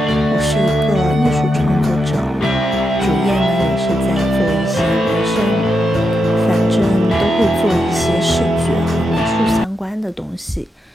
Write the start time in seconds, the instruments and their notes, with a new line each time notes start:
Already playing: overdriven electric guitar D3 A3 D4, tonewheel organ A3 D4 F#4 D5
0.07 picked electric bass D2, electric slide guitar D5, cajon bass, tambourine
0.38 picked electric bass D2, cajon slap, tambourine
0.52 electric slide guitar E5
0.67 picked electric bass D2, cajon slap, tambourine
0.96 picked electric bass D2, electric slide guitar F#5, cajon slap
1.25 picked electric bass D3, cajon bass, tambourine
1.55 picked electric bass E2, cajon bass, tambourine
1.84 picked electric bass D2, cajon slap, tambourine
2.13 picked electric bass C2, cajon bass, tambourine
2.41 picked electric bass C2, overdriven electric guitar C3 G3 C4, tonewheel organ C4 E4 G4 E5, electric slide guitar E5, cajon bass
2.72 picked electric bass C2, overdriven electric guitar G3, tambourine
2.99 picked electric bass C2, overdriven electric guitar C4, electric slide guitar F#5, cajon slap, tambourine
3.29 picked electric bass C2, overdriven electric guitar E4, electric slide guitar E5, cajon slap, tambourine
3.60 picked electric bass C3, overdriven electric guitar C4, cajon bass, tambourine
3.89 picked electric bass C2, overdriven electric guitar E3, cajon slap, tambourine
4.17 overdriven electric guitar G3, electric slide guitar D5, cajon slap, tambourine
4.47 picked electric bass G2, overdriven electric guitar E3, cajon bass, tambourine
4.74 picked electric bass A1, overdriven electric guitar A2 E3 A3, electric slide guitar C5, cajon bass
4.79 tonewheel organ C4 E4 A4 E5
5.06 picked electric bass A1, overdriven electric guitar A3, tambourine
5.17 electric slide guitar B4
5.35 picked electric bass A1, overdriven electric guitar C4, cajon slap, tambourine
5.64 picked electric bass A1, overdriven electric guitar E4, electric slide guitar C5, cajon slap, tambourine
5.93 picked electric bass A2, overdriven electric guitar C4, cajon bass, tambourine
6.22 picked electric bass A1, overdriven electric guitar E3, cajon slap, tambourine
6.53 overdriven electric guitar A3, cajon slap, tambourine
6.82 picked electric bass F#1, overdriven electric guitar E3, cajon bass, tambourine
7.11 picked electric bass E1, overdriven electric guitar E2 B2 E3, tonewheel organ B3 E4 G4 E5, electric slide guitar E5, cajon bass
7.41 picked electric bass E1, overdriven electric guitar G3, tambourine
7.67 picked electric bass E1, overdriven electric guitar B3, electric slide guitar F#5, cajon slap, tambourine
7.96 picked electric bass E1, overdriven electric guitar E4, electric slide guitar E5, cajon slap
8.01 tambourine
8.28 picked electric bass E2, overdriven electric guitar B3, cajon bass, tambourine
8.57 picked electric bass E1, overdriven electric guitar E3, cajon slap, tambourine
8.87 overdriven electric guitar G3, cajon slap, tambourine
9.13 picked electric bass A1, overdriven electric guitar A2 E3, tonewheel organ C4 E4 E5, electric slide guitar A5, cajon bass, tambourine
9.17 overdriven electric guitar A3, tonewheel organ A4
9.45 picked electric bass A1, overdriven electric guitar A2, cajon bass